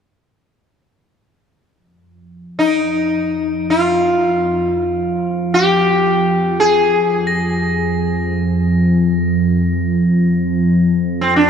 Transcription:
1.76 ambient pad F2 F3
2.59 sitar D#4
2.68 crotales D7
3.70 sitar F4
5.54 sitar G4
6.60 sitar G#4
7.27 crotales A#6
11.21 sitar C4
11.36 sitar D4

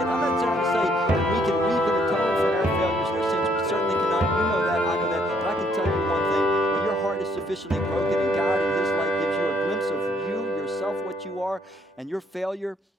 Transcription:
Already playing: lute F3 A3 F4 C5, bassoon F3, viola C4
0.04 cor anglais A4, flute D6
0.31 frame drum
0.44 flute C6
0.54 lute A3 F4 C5, viola F4, cor anglais A4, flute C6
0.83 frame drum
1.05 lute E3 B3 G4 E5, viola E4, flute B5, frame drum
1.09 bassoon E3, cor anglais G4
1.48 flute D6
1.60 viola E4, cor anglais G4, flute E6
1.87 frame drum
1.99 flute F6
2.08 lute G2 B3 G4 E5, flute E6
2.13 bassoon G2, viola E4, cor anglais G4
2.39 frame drum
2.60 lute A2 A3 A4 E5, flute C#6
2.64 bassoon A2, viola E4, cor anglais A4, frame drum
3.03 flute D6
3.16 viola E4, cor anglais A4, flute E6
3.43 frame drum
3.55 flute F6
3.65 lute G2 A3 A4 E5, viola E4, cor anglais A4, flute E6
3.69 bassoon G2
3.95 frame drum
4.18 bassoon F2, lute F2 C4 A4 F5, viola F4, cor anglais A4, flute F6, frame drum
4.61 flute G6
4.73 viola F4, cor anglais A4, flute F6
5.02 frame drum
5.15 flute E6
5.28 bassoon A2, lute A2, viola E4, flute D6
5.57 frame drum
5.71 flute C6
5.82 bassoon G2, lute G2 B3 G4 D5, viola D4, cor anglais G4, flute B5, frame drum
6.75 frame drum
7.38 frame drum
7.69 lute G2, bassoon G2, viola D4, cor anglais B4, flute G6, frame drum
7.78 lute G3
7.85 lute B3
7.92 lute G4
7.99 lute D5
8.06 lute G5

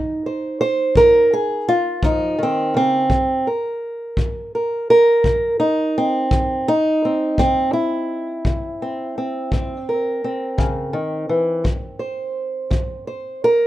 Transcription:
Already playing: steel-string acoustic guitar F3 D#4
0.26 steel-string acoustic guitar C5
0.61 steel-string acoustic guitar C5
0.95 steel-string acoustic guitar F3 A#4, kick
1.33 steel-string acoustic guitar G#4
1.69 steel-string acoustic guitar F4
2.03 steel-string acoustic guitar F3 D#4, kick
2.38 steel-string acoustic guitar D#3
2.43 steel-string acoustic guitar C4
2.74 steel-string acoustic guitar C#3 C4
3.10 steel-string acoustic guitar C3, kick
3.47 steel-string acoustic guitar A#4
4.17 steel-string acoustic guitar C3, kick
4.55 steel-string acoustic guitar A#4
4.90 steel-string acoustic guitar A#4
5.24 steel-string acoustic guitar C3, kick
5.60 steel-string acoustic guitar D#4
5.98 steel-string acoustic guitar C4
6.31 steel-string acoustic guitar C3, kick
6.68 steel-string acoustic guitar D#4
7.05 steel-string acoustic guitar C4
7.38 steel-string acoustic guitar C3 C4, kick
7.73 steel-string acoustic guitar E4
8.45 steel-string acoustic guitar C3, kick
8.82 steel-string acoustic guitar C4
9.18 steel-string acoustic guitar C4
9.52 steel-string acoustic guitar C3 C4, kick
9.89 steel-string acoustic guitar A#4
10.24 steel-string acoustic guitar C4
10.58 steel-string acoustic guitar C#3, kick
10.93 steel-string acoustic guitar D#3
11.29 steel-string acoustic guitar E3
11.64 steel-string acoustic guitar F3, kick
11.99 steel-string acoustic guitar C5
12.71 steel-string acoustic guitar F3, kick
13.07 steel-string acoustic guitar C5
13.44 steel-string acoustic guitar A#4

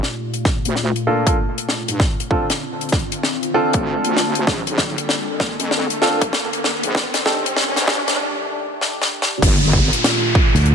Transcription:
Already playing: ambient pad A#2 A3 F4, riser
0.03 snare
0.34 closed hi-hat
0.45 kick, snare
0.65 wobble bass D2, closed hi-hat
0.76 snare
0.96 closed hi-hat
1.07 grand piano A#3 D4 F4 A4
1.27 grand piano A#3 D4 F4 A4, kick, closed hi-hat
1.58 closed hi-hat
1.69 snare
1.88 wobble bass G2, closed hi-hat
2.00 ambient pad D3 C4 F4, kick, snare
2.20 closed hi-hat
2.31 grand piano C4 D4 F4 A4, kick
2.50 snare, closed hi-hat
2.81 closed hi-hat
2.89 kick, snare, closed hi-hat
2.99 closed hi-hat
3.12 closed hi-hat
3.23 snare
3.43 closed hi-hat
3.54 grand piano C4 D4 F4 A4
3.73 wobble bass D2, kick, closed hi-hat
4.04 wobble bass D2, closed hi-hat
4.17 snare
4.35 wobble bass D2, closed hi-hat
4.47 wobble bass A#1, ambient pad A#3 A4, kick, snare
4.67 closed hi-hat
4.78 kick, snare
4.98 closed hi-hat
5.09 snare
5.40 kick, snare
5.60 wobble bass F2, closed hi-hat
5.71 snare
5.90 closed hi-hat
6.02 grand piano C4 D4 F4 A4, snare
6.21 kick, closed hi-hat
6.33 snare
6.53 closed hi-hat
6.64 snare
6.83 wobble bass A#1, closed hi-hat
6.95 ambient pad D#3 A3 D4 G4, kick, snare
7.14 snare, closed hi-hat
7.26 grand piano D4 D#4 G4 A4, kick, snare
7.46 closed hi-hat
7.57 snare
7.76 wobble bass A1, snare, closed hi-hat
7.88 kick, snare
8.08 snare, closed hi-hat
8.81 snare
9.02 snare
9.22 snare
9.42 wobble bass G1, ambient pad A#2 A3 F4, kick, closed hi-hat, crash, downlifter
9.73 kick
9.93 closed hi-hat
10.04 snare, closed hi-hat
10.35 kick
10.55 fingered electric bass D2, snare, closed hi-hat
10.66 closed hi-hat

